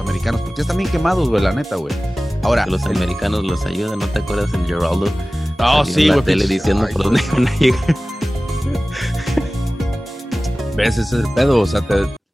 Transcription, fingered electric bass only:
0.07 0.15 G1 medium
0.20 0.28 F1 loud
0.33 0.50 A#1 loud
0.59 0.76 A#1 loud
0.85 1.02 C2 loud
1.12 1.29 A#1 medium
1.38 1.55 G#1 loud
2.04 2.12 A#1 medium
2.17 2.25 C#2 loud
2.30 2.39 G#1 loud
2.70 2.87 C#2 loud
2.96 3.13 F2 loud
3.22 3.39 D#2 medium
3.49 3.66 C#2 loud
4.14 4.23 C#2 medium
4.28 4.36 G#1 loud
4.41 4.49 A#1 medium
4.54 4.71 D#2 loud
4.80 4.97 D#2 loud
5.06 5.23 F2 loud
5.33 5.50 D#2 loud
5.59 5.68 A#1 medium
5.72 5.81 A#1 medium
5.99 6.07 D#2 loud
6.12 6.29 D#2 medium
6.38 6.47 C2 loud
6.64 6.81 F1 loud
6.91 7.08 F1 loud
7.17 7.34 A#1 loud
7.43 7.60 G#1 loud
7.70 7.87 F1 loud
8.35 8.44 F1 medium
8.49 8.57 G1 loud
8.62 8.70 F1 medium
8.75 8.92 A#1 loud
9.01 9.18 A#1 loud
9.27 9.44 C2 loud
9.54 9.71 A#1 medium
9.80 9.97 G#1 loud
10.46 10.54 A#1 medium
10.59 10.68 C#2 loud
10.72 10.81 G#1 loud
10.85 11.02 C#2 loud
11.12 11.29 C#2 loud
11.38 11.55 F2 loud
11.64 11.81 D#2 medium
11.91 12.08 C#2 loud

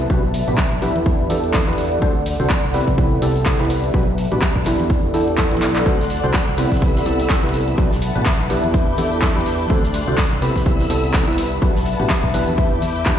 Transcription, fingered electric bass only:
0.10 0.42 B1 medium
0.48 0.55 A1 medium
0.72 0.88 B1 medium
0.96 1.25 E2 medium
1.30 1.62 E2 medium
1.68 1.97 E2 loud
2.02 2.34 D2 loud
2.40 2.47 C2 loud
2.64 2.80 C2 medium
2.88 3.17 C2 loud
3.22 3.54 C2 medium
3.60 3.89 C2 loud
3.94 4.26 B1 loud
4.32 4.39 A1 loud
4.56 4.72 B1 medium
4.80 5.09 E2 loud
5.14 5.53 E2 medium
5.52 5.82 B1 medium
5.86 6.18 D2 medium
6.24 6.31 C2 loud
6.48 6.64 C2 medium
6.72 7.01 C2 medium
7.06 7.38 C2 medium
7.44 7.74 C2 loud
7.78 8.10 B1 loud
8.16 8.23 A1 loud
8.40 8.56 B1 medium
8.64 8.93 E2 loud
8.98 9.30 E2 medium
9.36 9.65 E2 loud
9.70 10.02 D2 medium
10.08 10.15 C2 loud
10.32 10.48 C2 medium
10.56 10.85 C2 loud
10.90 11.22 C2 medium
11.28 11.57 C2 loud
11.62 11.94 B1 medium
12.00 12.07 A1 loud
12.24 12.40 B1 medium
12.48 12.77 E2 loud
12.82 13.14 E2 medium

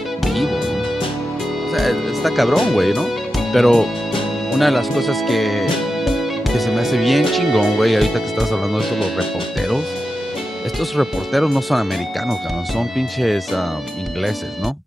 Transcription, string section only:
0.00 0.20 A2 medium
0.00 0.20 E3 medium
0.00 0.20 C#4 medium
0.00 6.43 B4 medium
0.00 0.20 G#5 medium
0.22 3.31 D2 medium
0.22 3.31 D3 medium
0.22 3.31 E4 medium
0.22 3.31 F#4 medium
3.35 9.54 A2 medium
3.35 9.54 E3 medium
3.35 9.54 C#4 medium
3.35 6.43 G#4 medium
6.47 9.55 A4 medium
6.47 9.56 E5 medium

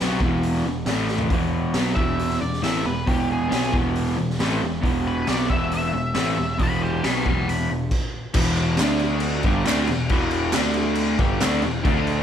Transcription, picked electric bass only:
0.00 0.19 B1 medium
0.21 0.62 E1 loud
0.66 0.85 E1 medium
0.85 1.27 A1 medium
1.31 1.72 E1 medium
1.75 1.95 B1 medium
1.96 2.38 E1 medium
2.41 2.61 E1 medium
2.63 2.84 A1 medium
2.85 3.06 E1 medium
3.08 3.49 E1 medium
3.51 3.72 B1 medium
3.73 4.14 E1 loud
4.19 4.39 E1 medium
4.40 4.60 A1 medium
4.62 4.82 E1 medium
4.83 5.24 E1 medium
5.28 5.48 B1 medium
5.50 5.91 E1 loud
5.93 6.14 E1 medium
6.15 6.36 A1 medium
6.38 6.59 E1 medium
6.60 7.01 E1 medium
7.04 7.24 B1 medium
7.26 7.67 E1 loud
7.70 7.90 E1 medium
8.35 8.76 E1 medium
8.80 9.41 D2 medium
9.44 9.65 G1 medium
9.67 9.88 D2 medium
9.89 10.09 E1 medium
10.11 10.52 E1 loud
10.54 11.16 D2 medium
11.19 11.40 G1 medium
11.41 11.62 D2 loud
11.63 11.84 E1 medium
11.85 12.22 D2 loud

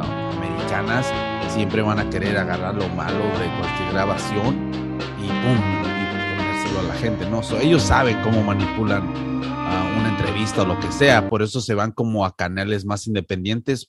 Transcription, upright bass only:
0.03 1.09 C2 medium
1.13 1.39 E2 loud
1.41 1.92 E2 medium
1.96 2.22 C2 medium
2.24 3.30 C2 medium
3.34 3.60 A1 loud
3.62 4.13 A1 medium
4.17 4.43 C2 medium
4.44 5.51 C2 medium
5.55 5.81 G2 loud
5.83 6.34 G2 medium
6.38 6.63 C2 medium
6.66 7.72 C2 medium
7.76 8.02 G2 loud
8.03 8.55 G2 medium
8.59 8.85 C2 medium
8.87 9.94 C2 medium
9.97 10.23 G2 loud
10.25 10.77 G2 medium
10.80 11.06 C2 medium
11.08 11.29 C2 medium

